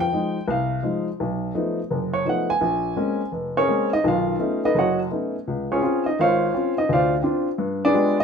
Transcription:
0.00 0.45 G5 loud
0.12 0.36 F3 medium
0.12 0.37 G#3 soft
0.12 0.36 D#4 medium
0.48 0.78 C2 medium
0.48 1.03 F5 medium
0.83 1.07 F3 medium
0.83 1.07 G#3 soft
0.83 1.07 D#4 medium
1.20 1.50 B1 medium
1.55 1.78 F3 medium
1.55 1.78 A3 soft
1.55 1.79 B3 medium
1.55 1.79 D#4 medium
1.91 2.21 F#1 medium
2.14 2.26 C#5 medium
2.25 2.49 F3 soft
2.25 2.50 A3 soft
2.25 2.50 B3 soft
2.25 2.50 D#4 medium
2.25 2.49 F#5 medium
2.50 3.29 G#5 loud
2.61 2.92 A#1 medium
2.96 3.20 G#3 medium
2.96 3.21 A#3 medium
2.96 3.21 C4 soft
2.96 3.21 C#4 medium
3.32 3.63 F1 medium
3.57 3.68 C#4 medium
3.57 3.90 G#4 medium
3.57 3.90 A#4 medium
3.57 3.89 C#5 medium
3.68 3.92 G#3 medium
3.68 3.92 A#3 soft
3.68 3.92 C4 soft
3.68 3.92 C#4 medium
3.93 4.05 D#4 medium
3.93 4.05 D#5 loud
4.04 4.35 B1 medium
4.04 4.35 D#3 medium
4.04 4.60 F5 medium
4.09 4.60 F4 medium
4.39 4.63 A3 medium
4.39 4.63 B3 medium
4.39 4.63 C#4 soft
4.39 4.64 D#4 medium
4.65 4.76 D#4 medium
4.65 4.76 A4 medium
4.65 4.76 B4 medium
4.65 4.76 D#5 medium
4.75 5.05 F#1 medium
4.75 4.98 C#5 medium
4.79 4.99 F#4 medium
4.79 4.99 D#5 medium
4.79 4.99 F#5 medium
5.11 5.35 A3 soft
5.11 5.35 B3 soft
5.11 5.35 C#4 soft
5.11 5.35 D#4 medium
5.47 5.77 C#2 medium
5.72 5.81 C#4 medium
5.72 5.81 F4 medium
5.72 6.03 G#4 medium
5.72 6.03 C#5 medium
5.82 6.06 C4 medium
5.82 6.06 C#4 soft
5.82 6.06 F4 medium
6.06 6.18 D#4 medium
6.06 6.18 D#5 medium
6.19 6.49 G#1 medium
6.19 6.53 F4 medium
6.19 6.74 C5 medium
6.19 6.73 C#5 medium
6.19 6.73 F5 medium
6.54 6.77 C4 medium
6.54 6.77 C#4 soft
6.54 6.77 F4 medium
6.78 6.90 D#4 medium
6.78 6.89 D#5 medium
6.89 7.19 D2 medium
6.89 7.13 D5 medium
6.89 7.13 F5 medium
6.93 7.13 F4 medium
6.93 7.13 C5 medium
7.23 7.47 C4 medium
7.23 7.48 D4 medium
7.23 7.48 F4 medium
7.58 7.90 G2 medium
7.85 8.17 D4 medium
7.85 8.17 G#4 medium
7.85 8.17 B4 medium
7.85 8.17 D5 loud
7.94 8.18 G#3 medium
7.94 8.18 B3 soft
7.94 8.18 F4 medium
7.94 8.19 G4 medium

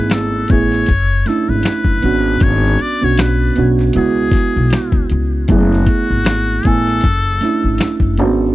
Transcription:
0.00 0.42 G#1 medium
0.00 0.32 A3 medium
0.00 0.32 B3 medium
0.00 0.89 C#4 medium
0.00 0.33 E4 medium
0.00 0.33 G#4 medium
0.00 0.14 B4 medium
0.10 0.52 A4 medium
0.10 finger snap medium
0.10 snare loud
0.10 closed hi-hat medium
0.48 0.83 A1 medium
0.48 0.88 A3 medium
0.48 0.88 B3 medium
0.48 0.89 E4 medium
0.48 1.29 C#5 loud
0.48 kick medium
0.48 closed hi-hat medium
0.53 0.89 G#4 medium
0.72 snare soft
0.86 1.22 F#1 medium
0.86 kick medium
0.86 closed hi-hat medium
1.26 2.03 A3 medium
1.26 2.02 C#4 soft
1.26 2.03 D4 medium
1.26 2.04 E4 medium
1.26 1.51 A4 medium
1.26 snare soft
1.26 closed hi-hat medium
1.49 1.63 G#1 medium
1.49 2.45 B4 medium
1.63 finger snap medium
1.63 snare medium
1.63 closed hi-hat medium
1.85 2.00 F#1 medium
1.85 kick medium
2.02 2.37 G#1 medium
2.02 2.82 B3 medium
2.02 2.83 C#4 medium
2.02 2.83 D4 medium
2.02 2.84 F#4 medium
2.02 closed hi-hat medium
2.40 2.75 G#1 medium
2.40 2.83 C#5 medium
2.40 kick loud
2.40 closed hi-hat medium
2.65 snare soft
2.79 3.06 D5 medium
2.79 closed hi-hat medium
3.01 3.50 B1 medium
3.01 3.48 B3 medium
3.01 3.48 C#4 medium
3.01 3.49 D4 soft
3.01 3.49 F#4 medium
3.01 3.22 C#5 medium
3.18 3.71 B4 medium
3.18 finger snap loud
3.18 snare loud
3.18 closed hi-hat medium
3.56 3.91 B1 medium
3.56 3.94 B3 medium
3.56 3.95 C#4 medium
3.56 3.96 D4 medium
3.56 3.96 F#4 medium
3.56 closed hi-hat medium
3.79 snare soft
3.93 4.29 C#2 medium
3.93 5.23 G#3 medium
3.93 5.24 B3 medium
3.93 5.24 E4 medium
3.93 5.07 G#4 medium
3.93 closed hi-hat medium
3.98 5.25 F#4 medium
4.32 kick loud
4.32 snare soft
4.32 closed hi-hat medium
4.56 4.70 B1 medium
4.70 finger snap medium
4.70 snare medium
4.70 closed hi-hat medium
4.92 5.08 D2 medium
4.92 kick medium
5.10 5.45 C#2 medium
5.10 closed hi-hat medium
5.48 5.83 F#1 loud
5.48 6.47 A3 medium
5.48 6.47 B3 medium
5.48 6.48 E4 medium
5.48 6.68 F#4 medium
5.48 kick medium
5.48 closed hi-hat medium
5.52 6.48 G#4 medium
5.72 snare soft
5.87 kick medium
5.87 closed hi-hat medium
6.10 6.58 G#1 medium
6.25 finger snap medium
6.25 snare loud
6.25 closed hi-hat medium
6.63 6.99 A1 medium
6.63 7.03 A3 medium
6.63 7.03 B3 medium
6.63 7.04 E4 medium
6.63 8.19 A4 loud
6.63 kick medium
6.63 closed hi-hat medium
6.67 7.04 G#5 medium
6.87 snare soft
7.01 7.37 F#1 medium
7.01 kick medium
7.01 closed hi-hat medium
7.41 8.18 A3 medium
7.41 8.18 C#4 soft
7.41 8.19 D4 medium
7.41 8.20 E4 medium
7.41 snare soft
7.41 closed hi-hat medium
7.64 7.78 G#1 medium
7.78 finger snap medium
7.78 snare medium
7.78 closed hi-hat medium
8.00 8.18 F#1 medium
8.00 kick medium
8.18 8.52 G#1 medium
8.18 8.26 A#3 medium
8.18 8.55 C#4 medium
8.18 8.55 D4 medium
8.18 8.55 F#4 medium
8.18 closed hi-hat soft
8.25 8.55 B3 medium

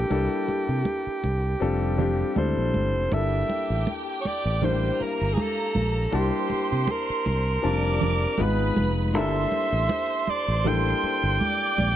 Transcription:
0.00 0.10 G3 medium
0.00 0.10 A#3 medium
0.00 0.10 D4 medium
0.00 0.11 E4 medium
0.00 0.13 G4 medium
0.00 2.34 G4 medium
0.00 0.11 A4 medium
0.10 0.27 C2 medium
0.10 1.41 G3 medium
0.10 1.41 A#3 medium
0.10 1.41 D4 medium
0.10 1.41 E4 medium
0.10 1.42 A4 medium
0.10 muted conga soft
0.48 muted fingered electric bass stroke soft
0.48 muted conga soft
0.69 0.83 C3 medium
0.85 high conga medium
1.07 muted fingered electric bass stroke soft
1.24 1.54 C2 medium
1.24 muted conga soft
1.60 2.22 F1 medium
1.60 1.93 G3 medium
1.60 1.94 C4 medium
1.60 1.94 D4 medium
1.60 1.94 F4 medium
1.60 1.94 A4 medium
1.98 2.31 G3 medium
1.98 2.31 C4 medium
1.98 2.31 D4 medium
1.98 2.32 F4 medium
1.98 2.32 G4 medium
1.98 low conga medium
2.36 2.53 D2 medium
2.36 3.02 G3 medium
2.36 3.02 C4 medium
2.36 3.02 D4 medium
2.36 3.02 E4 medium
2.36 3.03 A4 medium
2.36 3.15 C5 medium
2.36 high conga medium
2.57 2.71 A#1 medium
2.74 2.95 G1 medium
2.74 high conga medium
2.95 3.09 F1 medium
3.11 3.42 G1 medium
3.11 4.42 G3 medium
3.11 4.42 A#3 medium
3.11 4.43 D4 medium
3.11 4.43 E4 medium
3.11 4.97 G4 medium
3.11 4.43 A4 medium
3.11 3.88 E5 loud
3.11 4.97 G5 medium
3.11 muted conga soft
3.50 muted conga soft
3.70 3.84 A1 medium
3.87 high conga medium
4.21 4.29 C#5 medium
4.25 4.67 D5 medium
4.25 muted fingered electric bass stroke soft
4.25 muted conga soft
4.45 4.90 A1 medium
4.62 5.93 G3 medium
4.62 5.93 A#3 medium
4.62 5.93 D4 medium
4.62 5.93 E4 medium
4.62 5.94 C5 medium
4.62 5.04 C5 medium
4.62 low conga medium
5.00 6.11 A#3 medium
5.00 5.35 A#4 medium
5.00 6.11 A#5 medium
5.00 muted fingered electric bass stroke soft
5.00 muted conga soft
5.21 5.35 G1 medium
5.33 5.43 G#4 medium
5.33 high conga medium
5.41 6.14 A4 medium
5.75 6.06 A#1 medium
5.75 high conga medium
6.12 6.30 C2 loud
6.12 7.43 G3 medium
6.12 7.43 A#3 medium
6.12 7.43 D4 medium
6.12 7.44 E4 medium
6.12 6.93 G4 medium
6.12 7.60 C5 medium
6.12 7.44 A5 medium
6.12 7.61 C6 medium
6.12 muted conga soft
6.50 muted fingered electric bass stroke soft
6.50 muted conga soft
6.72 6.86 C3 medium
6.87 high conga medium
6.92 8.44 A#4 medium
7.10 muted fingered electric bass stroke soft
7.26 7.57 C2 medium
7.26 muted conga soft
7.62 8.25 F1 medium
7.62 8.38 G3 medium
7.62 8.38 C4 medium
7.62 8.39 D4 medium
7.62 8.38 F4 medium
7.62 8.38 D5 medium
7.62 8.39 A5 medium
7.62 8.38 D6 medium
8.01 muted conga soft
8.01 low conga medium
8.38 8.70 G#1 medium
8.38 9.04 G#3 medium
8.38 9.05 B3 medium
8.38 9.05 D#4 medium
8.38 9.05 F4 medium
8.38 9.13 B4 medium
8.38 9.05 B4 medium
8.38 9.13 B5 medium
8.38 high conga medium
8.43 8.90 B4 medium
8.76 9.14 F1 medium
8.76 high conga medium
9.13 9.45 G1 loud
9.13 10.44 G3 medium
9.13 10.45 A#3 medium
9.13 10.45 D4 medium
9.13 10.45 E4 medium
9.13 10.45 A4 medium
9.13 11.37 C5 medium
9.13 11.36 C6 medium
9.13 muted conga soft
9.17 10.31 E5 loud
9.52 muted conga soft
9.72 9.86 A1 medium
9.89 high conga medium
10.27 10.70 D5 medium
10.27 muted fingered electric bass stroke soft
10.27 muted conga soft
10.48 10.92 A1 medium
10.64 11.95 G3 medium
10.64 11.95 A#3 medium
10.64 11.96 D4 medium
10.64 11.96 E4 medium
10.64 11.96 A4 medium
10.64 low conga medium
10.68 11.96 G5 medium
11.04 muted fingered electric bass stroke soft
11.04 muted conga soft
11.23 11.37 G1 medium
11.40 11.96 D5 medium
11.40 11.96 D6 medium
11.40 high conga medium
11.78 11.96 A#1 medium
11.78 high conga medium

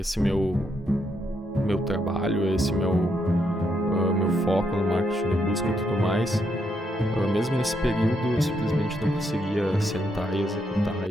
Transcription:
0.18 0.27 C#2 soft
0.18 5.60 G#3 soft
0.18 2.87 E4 soft
0.18 5.60 G#4 soft
0.18 2.88 C#5 soft
0.53 0.61 C#2 soft
0.88 0.96 C#2 soft
1.56 1.64 C#2 soft
2.58 2.66 C#2 soft
2.92 3.00 F2 soft
2.92 5.65 F4 medium
2.92 8.37 C5 medium
3.26 3.34 F2 soft
3.60 3.68 F2 soft
4.27 4.35 F2 soft
5.31 5.39 F2 soft
5.64 5.72 A2 soft
5.64 8.37 E3 medium
5.64 8.37 E4 medium
5.64 9.74 A4 medium
5.99 6.07 A2 soft
6.33 6.41 A2 soft
7.00 7.08 A2 soft
8.03 8.11 A2 soft
8.37 8.45 D3 soft
8.37 11.07 F#3 medium
8.71 8.79 D3 soft
9.05 9.13 D3 soft
9.73 9.81 G#2 soft
10.75 10.83 G#2 soft

